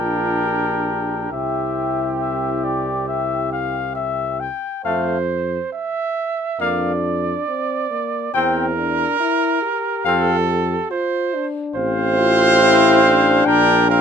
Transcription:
Already playing: A#1 D4 A#4 G5
0.00 F4
0.44 G4
1.31 C2 C4 E4 G4 E5
2.21 E5
2.64 D5
3.09 E5
3.53 F5
3.95 E5
4.40 G5
4.84 F2 A3 C5 F5
5.73 E5
6.59 F2 A#3 D4 D5 F5
7.48 C4
7.90 A#3
8.33 E2 C4 A#4 G5
8.77 D4
9.20 E4
9.62 G4
10.05 F2 C4 A4 F5
10.91 F4 C5
11.34 D4
11.75 A1 C4 C5 F5
12.18 F4
12.61 E4
13.03 D4
13.45 A#1 D4 A#4 G5
13.90 C4 A#4 F5

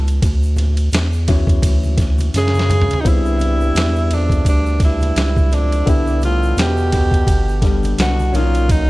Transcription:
Already playing: C#2
0.08 ride, shaker
0.22 D2, kick, ride, shaker
0.43 shaker
0.56 ride, high conga, low conga, shaker
0.77 ride, shaker
0.92 E2, snare, hi-hat pedal, ride, shaker
1.13 shaker
1.28 E3 F#3 C#4, kick, ride, low conga, shaker
1.47 kick, ride, shaker
1.62 D2, kick, ride, high conga, shaker
1.83 high conga, shaker
1.97 kick, snare, ride, shaker
2.18 ride, high conga, shaker
2.34 F#2 C#3 G#4, snare, hi-hat pedal, ride, shaker
2.48 snare
2.54 high conga, shaker
2.59 snare
2.69 mid tom, ride, low conga, shaker
2.82 floor tom
2.90 F#2, floor tom, ride, shaker
2.99 F#2 D#4
3.03 C2 G2 B3 C4 D4 E4, kick, ride, shaker
3.08 E4
3.25 shaker
3.39 ride, high conga, shaker
3.61 shaker
3.75 E2, snare, hi-hat pedal, ride, shaker
3.96 shaker
4.11 F2 D4, ride, low conga, shaker
4.30 kick, ride, shaker
4.45 D2 G2 D4, kick, ride, high conga, shaker
4.66 shaker
4.80 G2, kick, snare, ride, shaker
4.84 E4
5.01 ride, high conga, shaker
5.16 C#2, snare, hi-hat pedal, ride, shaker
5.36 kick, high conga, shaker
5.52 F2 D4, ride, low conga, shaker
5.72 ride, shaker
5.86 C2 G2 D3 B3 D4 E4 G4, kick, ride, shaker
6.07 shaker
6.21 A2 F4, ride, high conga, shaker
6.43 shaker
6.57 E2 B2 G4, snare, hi-hat pedal, ride, shaker
6.77 shaker
6.92 kick, ride, low conga, shaker
7.11 kick, ride, shaker
7.27 G1, kick, ride, high conga, shaker
7.49 shaker
7.62 D3 G3 B3 D4, kick, snare, ride, shaker
7.83 ride, high conga, shaker
7.98 C2 B2 F#4, snare, hi-hat pedal, ride, shaker
8.19 high conga, shaker
8.32 B1 A#2 A#3 C#4 D#4 F4, ride, low conga, shaker
8.54 ride, shaker
8.69 F#2 D#4, kick, ride, shaker

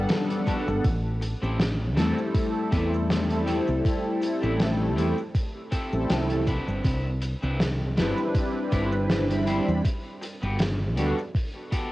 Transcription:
Already playing: G3 B3 D4 A4 F#5
0.09 snare, closed hi-hat, cabasa
0.30 closed hi-hat
0.46 B3 F#4 G4 A4, kick, closed hi-hat, cabasa
0.68 G1, cabasa
0.85 A1, kick, closed hi-hat, cabasa
1.22 muted clean electric guitar stroke, closed hi-hat, cabasa
1.42 A1 C4 E4 G4 A4, cabasa
1.60 snare, closed hi-hat, cabasa
1.96 E2 G3 A3 C4 E4 G4 A4, snare, closed hi-hat, cabasa
2.19 cabasa
2.35 kick, closed hi-hat, cabasa
2.71 E2 C4 E4 G4 B4, kick, closed hi-hat, cabasa
2.94 cabasa
3.10 snare, closed hi-hat, cabasa
3.29 G3 A3 C4 E4 A4, closed hi-hat
3.46 C4 E4 G4 A4, closed hi-hat, cabasa
3.67 C2, cabasa
3.85 kick, closed hi-hat, cabasa
4.21 muted clean electric guitar stroke, closed hi-hat, cabasa
4.42 A1 C4 E4 G4 B4, cabasa
4.60 snare, closed hi-hat, cabasa
4.96 E2 G3 A3 C4 E4 G4 A4 B4, closed hi-hat, cabasa
5.18 cabasa
5.35 kick, closed hi-hat, cabasa
5.71 C4 E4 G4 A4, kick, closed hi-hat, cabasa
5.92 A1 G3 A3 C4 E4 A4, cabasa
6.10 C2, snare, closed hi-hat, cabasa
6.30 closed hi-hat
6.47 C4 D4 E4 B4, kick, closed hi-hat, cabasa
6.68 G1, cabasa
6.84 C2, kick, closed hi-hat, cabasa
7.22 muted clean electric guitar stroke, closed hi-hat, cabasa
7.42 C2 C4 D4 E4 B4, cabasa
7.60 snare, closed hi-hat, cabasa
7.96 G1 G3 C4 D4 E4 B4, snare, closed hi-hat, cabasa
8.17 cabasa
8.35 kick, closed hi-hat, cabasa
8.72 G1 C4 D4 E4 B4, kick, closed hi-hat, cabasa
8.92 cabasa
9.10 snare, closed hi-hat, cabasa
9.30 G3 C4 D4 E4 B5, closed hi-hat
9.47 C4 D4 E4 C5, closed hi-hat, cabasa
9.68 E2, cabasa
9.85 kick, closed hi-hat, cabasa
10.22 muted clean electric guitar stroke, closed hi-hat, cabasa
10.42 G1 B3 F#4 G4 B4, cabasa
10.59 snare, closed hi-hat, cabasa
10.97 D2 G3 B3 D4 F#4 G4 A4, closed hi-hat, cabasa
11.18 cabasa
11.35 kick, closed hi-hat, cabasa
11.72 B3 F#4 G4 A4, kick, closed hi-hat, cabasa

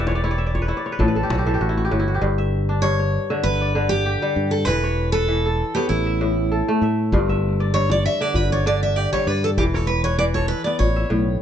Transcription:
Already playing: E1 E3 B3 G4 B4 E5 F#5 G5
0.00 D5
0.07 C#5, djembe slap
0.15 D5
0.24 E4 C#5
0.31 D5
0.38 E5
0.46 D5
0.55 C#5, djembe tone
0.62 B4
0.68 E4 C#5
0.77 D5
0.86 C#5, djembe slap
0.92 B4
0.99 A1 A2 A4, djembe bass
1.08 B4
1.15 A4, djembe tone
1.23 G4
1.30 B1 F#4, djembe slap
1.38 G4
1.46 E3 A4
1.54 G4
1.61 A1 F#4
1.69 E4
1.77 F#4, djembe tone
1.85 G4
1.91 G1 A2 F#4
1.99 E4
2.08 F#4, djembe slap
2.14 G4
2.22 G1 G2
2.38 E5
2.69 D4
2.82 G2 C#5
2.99 C#5
3.30 D3 E5
3.43 G1 B4
3.61 D5
3.75 D3
3.89 G4
4.06 G4
4.22 G3
4.36 G2
4.51 A4
4.65 E1 E3 B4
4.84 C#5
5.12 A4 B4
5.28 E3
5.46 A4
5.75 B3 G4 C#5
5.89 A1 E4
6.06 E5
6.21 A2
6.52 A4
6.68 A3
6.82 A2 E5
7.12 G1 G2, djembe bass
7.29 E5, djembe tone
7.60 D5, djembe slap
7.74 G2 C#5
7.90 C#5 D5, djembe slap, djembe tone
8.04 E5, djembe slap
8.21 D3 D5 E5
8.34 G1 B4, djembe bass
8.50 C#5 D5, djembe tone
8.66 D3 D5
8.83 E5
8.96 G4 D5
9.13 G3 C#5, djembe slap, djembe tone
9.27 G2 B4 D5
9.43 A4, djembe slap
9.57 E1 E3 G4, djembe bass
9.74 A4 C#5, djembe slap, djembe tone
9.87 B4, djembe slap
10.04 B4 C#5, djembe slap
10.19 E3 D5
10.34 A4 C#5, djembe slap, djembe tone
10.48 B4
10.64 B3 D5
10.79 A1 C#5, djembe bass
10.96 E5, djembe tone
11.10 B1 A2

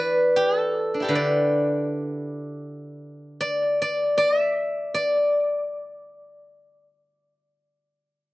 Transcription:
Already playing: E3 B4 D5 E5 G5
0.36 G4
0.57 A4
0.94 D4
1.00 E4 G4 A4
1.08 D3 B4
1.15 D5
3.41 D5
3.82 D5
4.18 D5
4.39 E5
4.94 D5

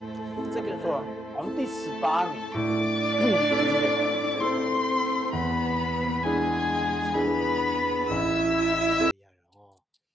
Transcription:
Already playing: A2 A3 A4 C5
0.37 C4 E4 A4
1.45 A3 C4 E4 A4 A5
2.54 A2 D4 D5 D6
3.50 C4 E4 A4
4.40 C4 E4 A4 C5 C6
5.32 E2 B3 B4 B5
6.23 G#3 D4 E4 G#4 G#5
7.14 B3 D4 E4 G#4 B4 B5
8.09 A1 E4 E5 E6
9.00 C4 E4 A4

